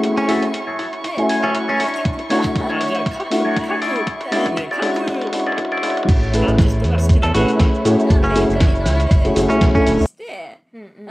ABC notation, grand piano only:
X:1
M:4/4
L:1/16
Q:"Swing 16ths" 1/4=119
K:A
V:1 name="Grand piano"
[A,CEFG]2 [A,CEFG] z6 [A,CEFg]4- [A,CEFg] z2 | z2 [A,DEFc]6 z2 [A,DEF]6 | z2 [G,CDEF]2 z2 [G,CDEF]2 [G,CDEF]2 [G,CDEF]2 [G,CDEF]2 [G,CDEF]2 | z2 [A,CEGB]8 [A,CEGB]4 [A,CEFG]2- |
[A,CEFG]2 [A,CEFG] z6 [A,CEFG] [A,CEFG] [A,CEFG]2 [A,CDEA]3 |]